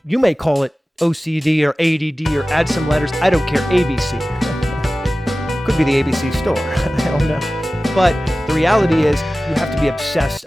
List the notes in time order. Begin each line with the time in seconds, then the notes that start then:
0.55 closed hi-hat
0.98 closed hi-hat
1.41 closed hi-hat
1.84 closed hi-hat
2.25 G1 G3 D4 G4 B4, kick, closed hi-hat
2.47 D4 F#4 G4 A4 B4, closed hi-hat
2.58 B1
2.69 G3 D4 G4 B4, snare, closed hi-hat
2.91 B1 D4 E4 G4 B4, kick, closed hi-hat
3.12 G3 D4 G4 A4 B4, closed hi-hat
3.33 A1 D4 G4 B4, kick, closed hi-hat
3.54 G1 G3 D4 G4 B4, snare, closed hi-hat
3.76 B1 D4 G4 B4, closed hi-hat
3.97 G1 G3 D4 G4 B4, kick, closed hi-hat
4.19 D4 F#4 G4 A4 B4, closed hi-hat
4.30 B1
4.40 G3 D4 G4 B4, snare, closed hi-hat
4.61 B1 D4 E4 G4 B4, kick, closed hi-hat
4.83 G3 D4 G4 A4 B4, kick, closed hi-hat
5.04 A1 D4 G4 B4, kick, closed hi-hat
5.26 G1 G3 D4 G4 B4, snare, closed hi-hat
5.48 B1 D4 G4 B4, closed hi-hat
5.69 C2 C3 E3 G3 C4 E4 G4 B4 C5, kick, closed hi-hat
5.91 G3 C4 E4 F#4 A4 C5, closed hi-hat
6.01 E2
6.12 G3 C4 E4 G4 C5, snare, closed hi-hat
6.34 E2 G3 C4 E4 G4 C5, kick, closed hi-hat
6.55 C3 E3 G3 C4 E4 A4 C5, closed hi-hat
6.77 D2 G3 C4 E4 G4 B4 C5, kick, closed hi-hat
6.98 C2 G3 C4 E4 G4 C5, snare, closed hi-hat
7.19 A1 A3 C4 E4 A4 B4, kick, closed hi-hat
7.41 A2 E3 A3 C4 E4 A4 B4, closed hi-hat
7.62 A3 C4 F#4 A4 B4, closed hi-hat
7.73 A1
7.83 A3 C4 E4 G4 A4 B4, snare, closed hi-hat
8.04 C2 A3 C4 E4 G4 A4 B4, kick, closed hi-hat
8.26 A2 E3 A3 C4 E4 A4 B4, kick, closed hi-hat
8.47 C2 A3 C4 G4 A4 B4, closed hi-hat
8.68 B1 A3 C4 E4 G4 A4 B4 C5, snare
8.81 high tom
8.90 A1 A3 C4 F#4 A4 B4, mid tom
9.02 floor tom
9.13 G1 G4 B4 D5, kick, crash
9.34 F#4 A4, closed hi-hat
9.56 D4 G4 E5, snare, closed hi-hat
9.77 E4 G4, kick, closed hi-hat
9.98 D4 A4 D5, closed hi-hat
10.20 A1 G4 B4, kick, closed hi-hat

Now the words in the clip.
you may call it OCD or ADD or add some letters. I don't care. ABC. Could be the ABC store. I don't know. But the reality is, you have to be obsessed